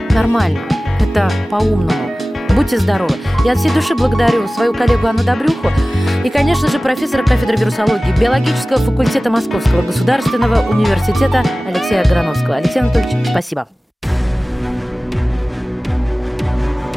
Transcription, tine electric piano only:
0.09 A#3 C#4 E4 G#4
0.99 A#3 C#4 E4 G#4
1.60 A#3 C#4 E4 G#4
2.19 A#3 C#4 E4 G#4
2.49 A#3 C#4 E4 G#4
3.38 A#3 C#4 E4 G#4
3.97 A#3 C#4 E4 G#4
4.58 A#3 C#4 E4 G#4
4.87 A#3 C#4 E4 G#4
5.76 A#3 C#4 E4 G#4
6.37 A#3 C#4 E4 G#4
6.96 A#3 C#4 E4 F#4
7.26 A3 C#4 D#4 F#4
8.16 A3 C#4 D#4 F#4
8.76 A3 C#4 D#4 A4
9.36 A3 C#4 D#4 F#4
9.65 A3 C#4 D#4 F#4
10.54 A3 C#4 D#4 G#4
11.15 A#3 C#4 E4 G#4
11.75 A#3 C#4 E4 G#4
12.05 A3 C#4 D#4 F#4
12.94 A3 C#4 D#4 F#4

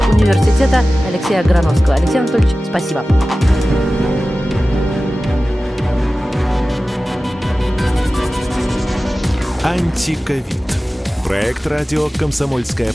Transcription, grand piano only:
Already playing: D3 A#3 G4 A#4
0.20 D3 A#3 G4
0.24 A#4
0.41 D#3 C4 G4
0.45 A#4
0.71 D#3 C4 G4
0.76 A#4
1.43 D#3 C4 G4
1.47 C5
2.05 D#3 C4 G4
2.09 A#4
2.37 D#3 C4 G4
2.41 A#4
2.77 D#3 C4 G4
2.81 A#4
3.08 D#3 C4 G4
3.12 A#4
3.48 D#3 C4 G4
3.52 A#4
3.70 D3 A#3 G4
3.74 A#4
4.00 D3 A#3 G4
4.04 C5
4.72 D3 A#3 G4
4.76 A#4

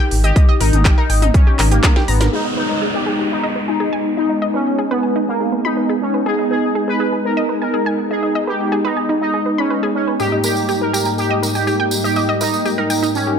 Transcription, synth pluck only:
0.24 D#5
0.36 D#5
0.49 D#5
0.61 A#4
0.85 G4
0.98 A#4
1.10 G5
1.22 D#4
1.47 G4
1.59 A#4
1.72 G4
1.84 A#4
1.96 G4
2.08 A#5
2.21 A#4
2.33 G#4
2.45 D#5
2.57 B4
2.82 G#4
2.94 G#4
3.06 G#4
3.19 G#4
3.44 D#5
3.56 B4
3.68 G#5
3.80 G#4
3.93 G#5
4.17 D#5
4.29 D#5
4.42 D#5
4.54 B4
4.79 G#4
4.91 B4
5.03 G#5
5.16 D#4
5.40 G#4
5.52 B4
5.65 B5
5.77 B4
5.89 G#4
6.14 B4
6.26 G#4
6.39 D#5
6.51 B4
6.75 G#4
6.88 G#4
7.00 G#4
7.12 G#4
7.37 D#5
7.49 B4
7.62 G#5
7.74 G#4
7.86 G#5
8.11 D#5
8.23 D#5
8.35 D#5
8.47 B4
8.72 G#4
8.85 B4
8.97 G#5
9.09 D#4
9.34 G#4
9.46 B4
9.58 B5
9.70 B4
9.83 G#4
10.08 B4
10.20 G4
10.32 D#5
10.44 A#4
10.69 G4
10.81 G4
10.93 G4
11.06 G4
11.30 D#5
11.43 A#4
11.55 G5
11.67 G4
11.80 G5
12.04 D#5
12.16 D#5
12.29 D#5
12.41 A#4
12.65 G4
12.78 A#4
12.90 G5
13.03 D#4
13.27 G4

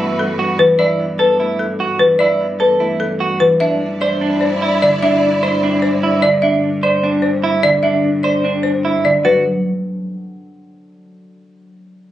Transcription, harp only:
Already playing: E3 B3 D4
0.00 A3
0.58 E3
0.99 B3
1.40 A3
2.00 E3
2.40 B3
2.80 A3
3.40 E3
3.80 D4
4.22 C4
4.82 D3
5.22 D4
5.62 C4
6.23 D3
6.63 D4
7.03 C4
7.63 D3
8.03 D4
8.44 C4
9.04 D3
9.24 F#3

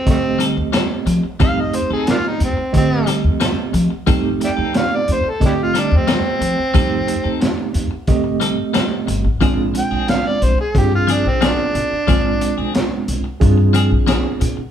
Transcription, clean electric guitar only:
0.23 muted clean electric guitar stroke
0.39 G3 C4 D#4 A4
0.57 muted clean electric guitar stroke
0.73 G3 C4 D#4 A4
1.06 muted clean electric guitar stroke
1.24 muted clean electric guitar stroke
1.40 G3 C4 D#4 A4
1.73 muted clean electric guitar stroke
1.90 C4 D#4 A4
2.07 muted clean electric guitar stroke
2.24 muted clean electric guitar stroke
2.57 muted clean electric guitar stroke
2.91 muted clean electric guitar stroke
3.06 G3 C4 D#4 A4
3.24 muted clean electric guitar stroke
3.40 G3 C4 D#4 A4
3.73 muted clean electric guitar stroke
3.90 muted clean electric guitar stroke
4.07 G3 C4 D#4 A4
4.41 muted clean electric guitar stroke
4.57 C4 D#4 A4
4.74 muted clean electric guitar stroke
4.91 muted clean electric guitar stroke
5.24 muted clean electric guitar stroke
5.58 muted clean electric guitar stroke
5.74 G3 C4 D#4 A4
5.91 muted clean electric guitar stroke
6.07 G3 C4 D#4 A4
6.41 muted clean electric guitar stroke
6.58 muted clean electric guitar stroke
6.74 G3 C4 D#4 A4
7.08 muted clean electric guitar stroke
7.24 C4 D#4 A4
7.41 muted clean electric guitar stroke
7.58 muted clean electric guitar stroke
7.91 muted clean electric guitar stroke
8.24 muted clean electric guitar stroke
8.40 G3 C4 D#4 A4
8.58 muted clean electric guitar stroke
8.74 G3 C4 D#4 A4
9.07 muted clean electric guitar stroke
9.25 muted clean electric guitar stroke
9.41 F3 C4 D4 G#4
9.74 muted clean electric guitar stroke
9.91 C4 D4 G#4
10.08 muted clean electric guitar stroke
10.25 muted clean electric guitar stroke
10.58 muted clean electric guitar stroke
10.92 muted clean electric guitar stroke
11.07 F3 C4 D4 G#4
11.25 muted clean electric guitar stroke
11.41 F3 C4 D4 G#4
11.75 muted clean electric guitar stroke
11.91 muted clean electric guitar stroke
12.07 F3 C4 D4 G#4
12.41 muted clean electric guitar stroke
12.58 C4 D4 G#4
12.74 muted clean electric guitar stroke
12.91 muted clean electric guitar stroke
13.24 muted clean electric guitar stroke
13.58 muted clean electric guitar stroke
13.73 F3 C4 D4 G#4
13.91 muted clean electric guitar stroke
14.07 F3 C4 D4 G#4
14.40 muted clean electric guitar stroke
14.57 muted clean electric guitar stroke

